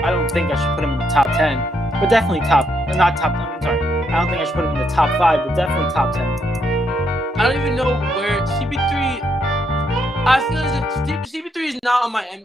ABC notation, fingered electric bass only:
X:1
M:4/4
L:1/16
Q:"Swing" 1/4=128
K:Bb
V:1 name="Fingered electric bass" clef=bass
B,,,2 F,,2 D,,2 C,,2 B,,,2 A,,,4 A,,,2 | B,,,2 F,,2 D,,2 C,,2 D,,3 B,,,2 z D,, D,, | E,,2 B,,,3 z E,, D,, C,,2 B,,,4 D,,2 | E,,2 B,,,2 B,,,2 A,,,2 B,,,3 _G,,,2 z B,,, G,,, |
G,,,2 D,,3 z B,,, A,,, G,,,2 F,,,4 _G,,,2 | G,,,2 D,,2 B,,,2 A,,,2 z B,,, G,,, B,,, z D,, G,,2 |]